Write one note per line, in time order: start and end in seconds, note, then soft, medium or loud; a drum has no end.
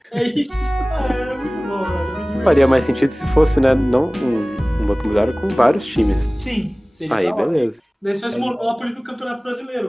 0.50 1.12 G#1 medium
0.50 0.87 F#4 medium
0.84 0.97 G#4 medium
0.96 1.22 G#3 medium
0.96 1.22 B3 medium
0.96 1.22 D#4 soft
0.96 1.27 B4 medium
1.00 1.22 F#4 medium
1.28 1.42 B4 medium
1.38 1.65 G#4 medium
1.44 1.67 G#3 medium
1.44 1.67 B3 medium
1.44 1.67 D#4 soft
1.44 1.68 F#4 medium
1.63 1.88 A#4 medium
1.83 2.17 B4 loud
1.88 2.47 D#2 medium
2.14 2.48 D#5 medium
2.34 2.57 G#3 soft
2.34 2.57 B3 medium
2.34 2.57 D#4 soft
2.34 2.57 F#4 medium
2.43 2.77 C#5 medium
2.74 3.08 B4 medium
2.80 3.02 G#3 medium
2.80 3.03 B3 medium
2.80 3.03 D#4 medium
2.80 3.03 F#4 medium
3.20 3.82 G#1 medium
3.20 3.53 F#4 loud
3.20 kick medium
3.20 closed hi-hat soft
3.54 3.66 G#4 medium
3.67 3.91 G#3 medium
3.67 3.91 B3 medium
3.67 3.91 D#4 soft
3.67 3.92 F#4 medium
3.67 4.00 B4 medium
3.67 closed hi-hat soft
4.01 4.13 B4 medium
4.13 4.37 G#3 medium
4.13 4.37 B3 medium
4.13 4.37 D#4 medium
4.13 4.37 F#4 medium
4.13 4.31 G#4 medium
4.13 snare medium
4.13 closed hi-hat soft
4.30 4.36 D#5 medium
4.34 4.58 C#5 medium
4.58 5.17 D#2 medium
4.58 5.69 B4 medium
4.58 kick medium
4.58 closed hi-hat soft
5.04 5.27 G#3 medium
5.04 5.28 B3 soft
5.04 5.28 D#4 soft
5.04 5.28 F#4 medium
5.04 closed hi-hat soft
5.50 5.73 G#3 medium
5.50 5.73 B3 medium
5.50 5.73 D#4 medium
5.50 5.73 F#4 medium
5.50 snare medium
5.50 closed hi-hat soft
5.95 6.16 G#1 medium
5.95 6.17 G#3 medium
5.95 6.17 B3 medium
5.95 6.17 D#4 soft
5.95 6.17 F#4 medium
5.95 6.17 G#4 medium
5.95 kick medium
5.95 crash medium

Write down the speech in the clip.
É isso. Ah, é muito bom, velho. Eu me diverti. Faria mais sentido se fosse, né, não um, um banco imobiliário com vários times. Sim, seria Aí, beleza. Daí você faz o monopólio do Campeonato Brasileiro.